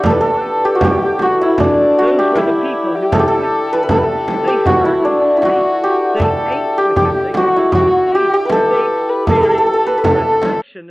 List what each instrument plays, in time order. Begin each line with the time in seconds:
Already playing: santur D4 E4 G4
0.04 santur A4, kamancheh A4, frame drum, tombak dum
0.10 santur B4
0.21 santur A4, kamancheh A4
0.44 tombak ka
0.65 santur G4
0.75 santur F#4, kamancheh A4
0.81 kamancheh G4, santur G4, frame drum, tombak dum
1.02 tombak ka
1.19 kamancheh F#4, santur F#4, frame drum
1.41 santur E4, kamancheh E4, tombak ka
1.54 kamancheh E4, frame drum
1.60 santur D4, kamancheh D4, tombak dum
1.98 santur F#4
2.19 santur G4
2.36 santur E4, kamancheh E4, tombak tek, frame drum
2.95 kamancheh G4
3.12 santur A4, kamancheh A4, tombak dum, frame drum
3.19 santur G4
3.28 santur A4, kamancheh A4
3.51 tombak ka
3.73 santur B4
3.83 santur B4
3.89 santur A4, kamancheh A4, tombak dum, frame drum
3.97 kamancheh B4
4.04 kamancheh A4
4.28 frame drum
4.48 santur G4
4.66 santur F#4, kamancheh F#4, tombak dum, frame drum
4.84 kamancheh E4, santur E4
5.05 kamancheh D4, santur D4
5.37 santur E4
5.42 kamancheh F#4, santur F#4, tombak tek, frame drum
5.84 santur G4
6.20 kamancheh A4, santur A4, frame drum, tombak dum
6.39 tombak ka
6.60 tombak ka
6.78 santur G4, kamancheh G4
6.96 santur G4, kamancheh G4, tombak dum, frame drum
7.05 kamancheh A4
7.11 kamancheh G4
7.15 tombak ka
7.34 kamancheh F#4, santur F#4, tombak tek, frame drum
7.56 santur E4
7.72 kamancheh F#4, santur F#4, frame drum, tombak dum
7.81 kamancheh G4
7.87 kamancheh F#4
8.11 kamancheh G4, santur G4, tombak ka
8.34 santur G4
8.45 santur B4
8.49 kamancheh A4, santur A4, tombak tek, frame drum
8.89 tombak ka
9.09 kamancheh B4
9.27 kamancheh A4, santur A4, frame drum, tombak dum
9.35 santur A4, kamancheh B4
9.43 kamancheh A4, santur A4
9.51 santur A4
9.58 santur A4
9.66 santur A4, tombak ka
9.73 santur A4
9.86 santur B4
9.98 santur B4
10.04 kamancheh A4, santur A4, tombak dum, frame drum
10.24 tombak ka
10.42 tombak tek, frame drum